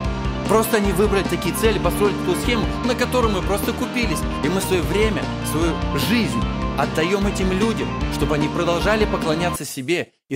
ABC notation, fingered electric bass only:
X:1
M:4/4
L:1/8
Q:1/4=151
K:Gm
V:1 name="Fingered electric bass" clef=bass
C,,3 z C,,3 C,, | D,,4 D,,3 E,,- | E,,3 z E,,2 C,, B,,, | B,,,4 F,,3 C,,- |
C,,3 z C,,3 B,,, | D,,4 D,,3 E,, |]